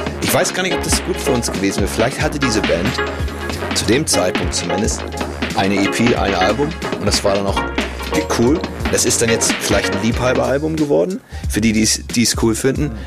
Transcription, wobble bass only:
0.07 C#2
1.14 G#1
1.78 C#2
2.12 C#2
3.49 C#2
4.56 G#1
5.21 C#2
5.55 C#2
6.92 A#1
7.99 F1
8.64 A#1
8.98 A#1
10.35 A#1

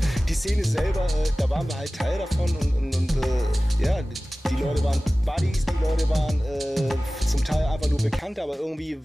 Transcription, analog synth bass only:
0.16 E1
0.48 C2
0.64 A2
0.78 E1
2.31 D2
2.61 A1
2.92 F2
3.08 D1
3.23 A1
4.76 D2
5.06 A1
5.37 F2
5.53 D1
5.67 A1
7.21 A1
7.51 E1
7.82 C2
7.98 A2
8.13 E1

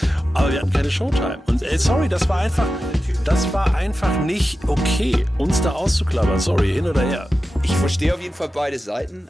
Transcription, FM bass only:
0.03 D#2
0.63 F#2
1.72 C#2
1.86 F2
2.22 D#2
2.95 B1
3.54 A#1
4.64 A#1
4.77 B1
5.14 A#1
5.50 C#2
5.87 D#2
6.46 F#2
7.56 C#2
7.70 F2
8.05 D#2

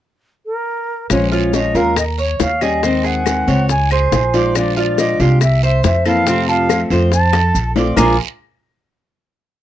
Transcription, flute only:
0.46 A#4
1.10 C#5
1.32 C#5
1.54 D#5
1.77 F5
1.98 D#5
2.20 C#5
2.41 F5
2.62 D#5
3.06 F#5
3.70 G#5
3.92 C5
4.56 D5
4.77 D5
4.99 D#5
5.20 F5
5.42 E5
5.64 E5
5.85 E5
6.07 F5
6.49 F5
7.13 A5
7.97 D6

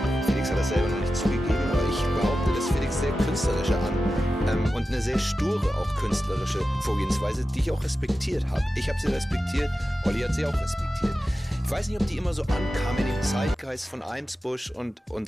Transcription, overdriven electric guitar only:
0.04 C3 G3 C4 E4
0.27 C3 G3 C4 E4
0.52 C3 G3 C4 E4
0.74 F3 A3 C4 F4
1.01 F3 A3 C4 F4
1.24 F3 A3 C4 F4
1.49 F3 A3 C4 F4
1.72 F3 A3 C4 F4
1.97 F3 A3 C4 F4
2.19 F3 A3 C4 F4
2.44 F3 A3 C4 F4
2.69 E3 G3 B3 E4
2.93 E3 G3 B3 E4
3.17 E3 G3 B3 E4
3.40 E3 G3 B3 E4
3.66 F3 A3 C4 F4
3.92 F3 A3 C4 F4
4.16 F3 A3 C4 F4
4.40 F3 A3 C4 F4
12.48 G2 D3 G3 B3 D4
12.74 G2 D3 G3 B3 D4
12.98 G2 D3 G3 B3 D4
13.22 G2 D3 G3 B3 D4
13.46 G2 D3 G3 B3 D4

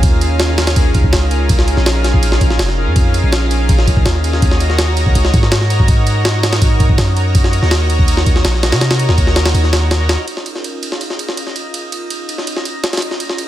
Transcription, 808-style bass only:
Already playing: D#2
1.13 C#2
1.77 A#1
2.59 F1
2.87 F2
3.24 A#1
3.97 A#1
4.06 D#2
4.42 D#2
5.15 C#2
5.34 G#2
6.98 F#2
7.62 D#2
8.45 A#1
8.72 C3
9.09 D#2
9.54 D#2

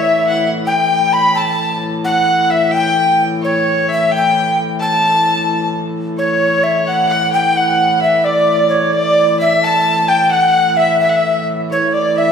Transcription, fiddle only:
0.00 E5
0.27 F#5
0.66 G5
1.13 B5
1.37 A5
2.05 F#5
2.50 E5
2.72 G5
3.42 C#5
3.89 E5
4.11 G5
4.80 A5
6.18 C#5
6.87 F#5
7.09 F#5
7.32 G5
7.57 F#5
8.02 E5
8.26 D5
8.94 D5
9.40 E5
9.64 A5
10.09 G5
10.31 F#5
10.40 G5
10.47 F#5
10.79 E5
11.03 E5
11.09 F#5
11.16 E5
11.71 C#5
11.94 D5
12.17 E5

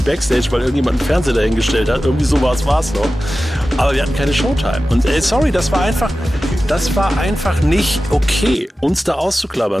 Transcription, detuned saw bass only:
0.00 G#1
0.16 G#1
0.67 D#2
1.01 F#1
1.52 G#1
2.03 D#2
2.37 G#1
2.71 G#1
2.87 G#1
3.38 D#2
3.72 F#1
4.23 G#1
4.74 B1
4.91 G#1
5.42 G#1
5.59 G#1
6.10 D#2
6.43 F#1
6.94 G#1
7.45 D#2
7.79 G#1
8.13 G#1
8.30 G#1

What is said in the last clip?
Backstage, weil irgendjemand einen Fernseher dahingestellt hat. Irgendwie so war es war's doch. Aber wir hatten keine Showtime. Und ey, sorry, das war einfach, das war einfach nicht okay, uns da auszuklammern.